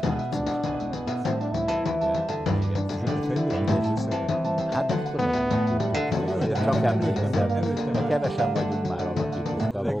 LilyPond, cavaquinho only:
\new Staff \with { instrumentName = "Cavaquinho" } { \time 4/4 \key d \mixolydian \tempo 4 = 99 <d' gis' b' e''>16 <gis' b' e''>16 r8 <d' gis' b' e''>16 <gis' b' e''>16 <d' gis' b' e''>16 <gis' b' e''>16 <g' c'' e'' a''>16 <c'' e'' a''>16 r16 <c'' e'' a''>8 <c'' e'' a''>16 <g' c'' e'' a''>16 <c'' e'' a''>16 | <e' g' b' d''>16 <g' b' d''>16 r8 <e' g' b' d''>16 <g' b' d''>16 <e' g' b' d''>16 <g' b' d''>16 <g' c'' e'' a''>16 <c'' e'' a''>16 r16 <c'' e'' a''>8 <c'' e'' a''>16 <g' c'' e'' a''>16 <c'' e'' a''>16 | <d' a' b' fis''>16 <a' b' fis''>16 r8 <d' a' b' fis''>16 <a' b' fis''>16 <d' a' b' fis''>16 <a' b' fis''>16 <d' a' b' fis''>16 <a' b' fis''>16 r16 <a' b' fis''>8 <a' b' fis''>16 <d' a' b' fis''>16 <a' b' fis''>16 | \key g \minor <g' bes' d'' f''>16 <bes' d'' f''>16 r8 <g' bes' d'' f''>16 <bes' d'' f''>16 <g' bes' d'' f''>16 <bes' d'' f''>16 <d' a' d'' fis''>16 <a' d'' fis''>16 r16 <a' d'' fis''>8 <a' d'' fis''>16 <d' a' d'' fis''>16 <a' d'' fis''>16 | }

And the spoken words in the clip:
március 30 ugye, még egyszer. És te fejből tudod és, az összes dátumot? Hát amikor megalakultunk, arra jó, hát csak emlékszem, már, előtte már, kevesen vagyunk már alapító tagok.